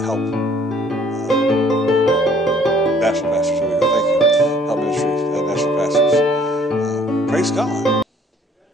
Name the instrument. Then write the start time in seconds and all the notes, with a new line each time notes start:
steel-string acoustic guitar
Already playing: A2
0.12 C#4
0.33 A2
0.71 G4
0.90 A2 G4
1.29 C#4 C5
1.48 A2 A4
1.70 C5
1.88 A4
2.06 E2 C5
2.26 G4
2.47 C5
2.65 E2 G4
2.86 E4
3.03 D4
3.23 E2
3.61 D4
3.81 E2 C5
4.21 D5
4.39 D3
4.77 F#4
4.97 D3
5.36 C5
5.55 D3 C5
5.94 F#4 D5
6.12 D3 A4
6.70 A2
7.08 C#4
7.28 A2 G4
7.67 G4
7.85 A2 C5